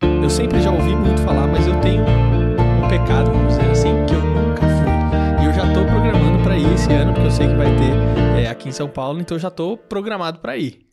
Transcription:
X:1
M:4/4
L:1/8
Q:1/4=118
K:Bb
V:1 name="Steel-string acoustic guitar"
[D,F,DFA] [DFA] [D,F,DFA] [DFA] [F,DFA] [DFA] [D,F,DFA] [DFA] | [B,,D,F,B,DA] [F,B,DA] [B,,D,F,B,DA] [F,B,DA] [F,B,DA] [F,B,DA] [B,,D,F,B,DA] [F,B,DA] | [E,G,B,EB] [B,EB] [E,G,B,EB] [B,EB] [G,B,EB] [B,EB] [E,G,B,EB] [B,EB] | [B,,D,F,B,DA] [F,B,DA] [B,,D,F,B,DA] [F,B,DA] [F,B,DA] [F,B,DA] [B,,D,F,B,DA] [F,B,DA] |
[B,,D,F,B,DA] z6 z |]
V:2 name="Clean electric guitar"
F, A, D F A, D A, D | F, A, D F A, D A, D | E, B, E G B, E B, E | F, F, A, D F, A, F, A, |
[F,A,D] z6 z |]
V:3 name="Fingered electric bass" clef=bass
D,,2 D,, D,, D,, D,, D,, A,,, | B,,,2 B,,, B,,, B,,, B,,, B,,, D,, | E,,2 E,, E,, E,, E,, E,, A,,, | B,,,2 B,,, B,,, B,,, B,,, B,,, A,,, |
B,,, z6 z |]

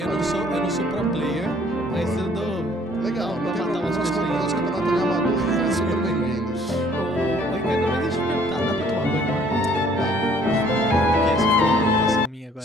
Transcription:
X:1
M:2/4
L:1/8
Q:1/4=128
K:Fmix
V:1 name="Violin"
A4 | B2 G2 | A2 d c | G4 |
F2 A2 | [K:F] F2 G2 | A2 A c | c d e d |
a g f2 | d e ^f e | b a g2 | e f ^g e |
c' b a2 |]
V:2 name="Viola"
E2 D C | B, C D C | A,3 z | B,2 D F |
E2 D C | [K:F] F D C E | F3 z | C D E D |
A G F2 | B,2 C2 | B,4 | C2 D2 |
C4 |]
V:3 name="Grand piano"
(3C,, F, A (3f F A | (3D,, F, [FB] (3E,, G, [CB] | (3F,, F, F (3c F C | (3B,,, F, F (3d F D |
(3C,, A, F (3c A F | [K:F] (3A,,, A, [CF] (3C,, B, [CE] | (3F,, A, F (3c A F | [F,,,F,,] [A,CA] [C,,C,] [B,DA] |
[F,,,F,,] [A,CA] [F,,,F,,] [A,CA] | [G,,,G,,] [G,B,B] [D,,D,] [A,Dc] | [G,,,G,,] [B,DB] [G,,,G,,] [B,DB] | [A,,,A,,] [A,Cc] [E,,,E,,] [=B,Ed] |
[A,,,A,,] [CEc] [A,,,A,,] [CEc] |]
V:4 name="Cello"
E, G, F,2 | F,2 E,2 | F,3 z | F,4- |
F,4 | [K:F] F,2 B,2 | A,3 z | z2 G2 |
F2 A2 | B2 A2- | A2 B2 | A2 =B2 |
A4 |]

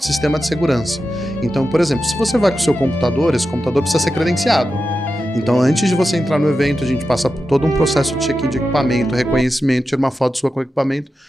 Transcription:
X:1
M:2/4
L:1/16
Q:1/4=128
K:Dm
V:1 name="Violin"
g3 f e3 d | ^c3 c A4 | a3 g f3 e | d3 d A4 |
a3 g f3 e | ^g3 f e3 d | g3 f e2 ^c2 | d6 z2 |
G3 F E3 D | ^C3 C A,2 E2 |]
V:2 name="Grand piano"
D,,2 A,2 A2 F2 | A,,,2 A,2 A2 G2 | D,,2 A,2 A2 F2 | F,,2 A,2 A2 D2 |
^F,,2 [DA]2 G,,2 [DB]2 | ^G,,2 [E=B]2 A,,2 [EA]2 | B,,2 [DG]2 A,,2 [^CG]2 | D,,2 A,2 F2 A2 |
D,,2 [A,DF]2 [A,DF]2 [A,DF]2 | A,,,2 [A,EG]2 [A,EG]2 [A,EG]2 |]
V:3 name="Cello"
F,8 | G,8 | F,8- | F,8 |
D,8 | E,4 A,4 | G,8 | F,6 z2 |
G3 F E3 D | ^C3 C A,2 E2 |]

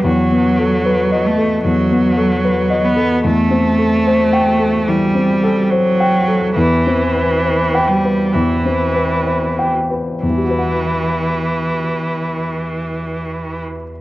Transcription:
X:1
M:4/4
L:1/8
Q:1/4=70
K:Em
V:1 name="Upright piano"
(3E,, B, A (3B ^d A (3E,, B, A (3B d A | (3E,, C A (3c g A (3E, C A (3c g A | (3E,, C B (3c g B (3E,, C B (3c g B | [E,,E,G,FBf]8 |]
V:2 name="Cello" clef=bass
F,3 A, F,3 B, | A,4 G,2 F,2 | E,3 G, E,3 z | E,8 |]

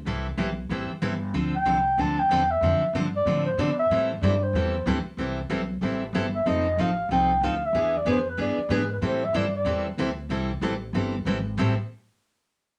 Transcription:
X:1
M:4/4
L:1/8
Q:"Swing" 1/4=188
K:Am
V:1 name="Clarinet"
z8 | z g3 a g2 e- | e2 z d2 c d e- | e z d c3 z2 |
z6 z e | _e2 f2 g2 f =e- | e d c B d2 B B | c e d d2 z3 |
z8 | z8 |]
V:2 name="Steel-string acoustic guitar"
[E,G,CEA] z [E,G,CEA] z [E,G,CEA] z [E,G,CEA] z | [D,F,CDA] z [D,F,CDA] z [D,F,CDA] z [D,F,CDA] z | [D,F,CDA] z [D,F,CDA] z [D,F,CDA] z [D,F,CDA] z | [E,G,CEA] z [E,G,CEA] z [E,G,CEA] z [E,G,CEA] z |
[E,G,CEA] z [E,G,CEA] z [E,G,CEA] z [E,G,CEA] z | [F,C_EA] z [F,CEA] z [F,CEA] z [F,CEA] z | [E,B,D^G] z [E,B,DG] z [E,B,DG] z [E,B,DG] z | [E,G,CEA] z [E,G,CEA] z [E,G,CEA] z [E,G,CEA] z |
[E,G,CEA] z [E,G,CEA] z [E,G,CEA] z [E,G,CEA] z | [A,,E,G,CEA] z6 z |]
V:3 name="Steel-string acoustic guitar"
z8 | z8 | z8 | [E,G,CEA] z [E,G,CEA] z [E,G,CEA] z [E,G,CEA] z |
[E,G,CEA] z [E,G,CEA] z [E,G,CEA] z [E,G,CEA] z | [F,C_EA] z [F,CEA] z [F,CEA] z [F,CEA] z | [E,B,D^GB] z [E,B,DGB] z [E,B,DGB] z [E,B,DGB] z | [E,G,CEA] z [E,G,CEA] z [E,G,CEA] z [E,G,CEA] z |
[E,G,CEA] z [E,G,CEA] z [E,G,CEA] z [E,G,CEA] z | [A,,E,G,CEA] z6 z |]
V:4 name="Upright bass" clef=bass
C,,2 B,,,2 A,,, z G,,,2 | D,,2 C,,2 D,,2 E,,2 | F,, z G,,2 A,,2 B,,2 | A,,2 G,,2 E,,2 D,, z |
C,,2 B,,,2 A,,,2 G,,,2 | F,,,2 A,,,2 C,,2 D,,2 | E,,2 F,,2 G,, z ^G,,2 | A,,2 G,,2 E,,2 D,,2 |
C,,2 A,,,2 G,,,2 ^G,,,2 | A,,, z6 z |]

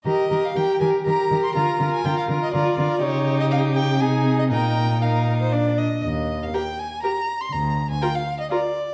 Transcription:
X:1
M:3/4
L:1/16
Q:1/4=121
K:Eb
V:1 name="Violin"
e3 f g2 a2 b3 c' | b3 a g f2 e d4 | _d3 e f2 g2 a3 e | g4 f4 z4 |
e3 f g2 a2 b3 c' | b3 a g f2 e d4 |]
V:2 name="Violin"
B2 B2 B2 B2 B2 B2 | B2 B2 B2 B2 B2 B2 | G8 A4 | B4 B3 c d2 e2 |
z4 B4 B4 | z4 B4 B4 |]
V:3 name="Viola"
G2 G2 G2 G2 G2 G2 | F2 F2 F2 F2 F2 F2 | E8 E4 | E4 E4 D2 z2 |
z4 G4 G4 | z4 F4 F4 |]
V:4 name="Cello" clef=bass
E,2 E,2 E,2 E,2 E,2 E,2 | D,2 D,2 D,2 D,2 D,2 D,2 | _D,8 C,4 | B,,8- B,,2 z2 |
E,,4 z8 | D,,4 z8 |]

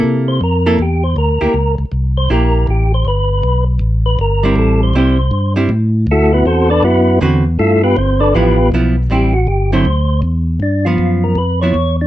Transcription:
X:1
M:4/4
L:1/8
Q:"Swing" 1/4=159
K:Gmix
V:1 name="Tonewheel organ"
z c _B2 G c B2- | _B z2 c ^A2 G c | B3 z2 B _B2 | A c c3 z3 |
[A,E^FA] [B,EFB] [CFAc] [DABd] [B,EFB]2 z2 | [A,EFA] [B,FGB] [Cc] [DABd] [B,FGB]2 z2 | G ^F G c3 z2 | D F2 _B =B ^c2 D |]
V:2 name="Hollow-body jazz guitar"
[_B,EA]2 z [B,EA] z3 [B,EG] | z4 [^A,EG]3 z | z6 z [G,CE]- | [G,CE]2 [G,CE] z2 [G,CE] z2 |
z6 [D,C^FB] z | z4 [F,B,E] z [F,B,E] z | [G,CE] z2 [D,^F,CE] z4 | z [F,B,]3 z [F,B,E] z2 |]
V:3 name="Tonewheel organ" clef=bass
C,2 F,,2 E,,2 D,, D,, | ^C,, C,, =C,,2 ^A,,,2 =A,,,2 | G,,,2 B,,,2 A,,,2 G,,,2 | A,,,2 C,,2 G,,2 A,,2 |
D,,2 E,,2 ^F,,2 E,,2 | G,,2 G,,,2 A,,,2 B,,,2 | A,,,2 G,,,2 D,,2 E,,2 | G,,2 ^F,,2 =F,,2 E,,2 |]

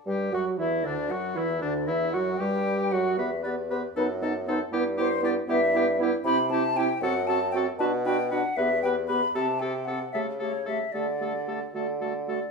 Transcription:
X:1
M:6/8
L:1/8
Q:3/8=77
K:Em
V:1 name="Flute"
g f e d f e | d e f g2 f | e d c B ^d c | B c d e2 z |
b a g f a g | a g f e g b | a g f e ^c e | d3 z2 d |]
V:2 name="Oboe"
G F E D F E | D E F G2 F | B B B A A A | G G G G G G |
G G G A A A | B B B B B B | A A A A A A | A A A A A A |]
V:3 name="Clarinet"
G F E D F E | D E F G2 F | G G G ^D D D | E E E E E E |
E E E F F F | F F F G G G | G G G G G G | G G G F F F |]
V:4 name="French horn"
G, F, E, D, F, E, | D, E, F, G,2 F, | B, B, B, B, B, B, | B, B, B, B, B, B, |
C C C C C C | D D D B, B, B, | C C C A, A, A, | A, A, A, A, A, A, |]
V:5 name="Bassoon" clef=bass
G,, F,, E,, D,, F,, E,, | D,, E,, F,, G,,2 F,, | E,,3 F,,3 | G,,3 G,,3 |
C,3 F,,3 | B,,3 E,,3 | C,3 ^C,3 | D,3 D,3 |]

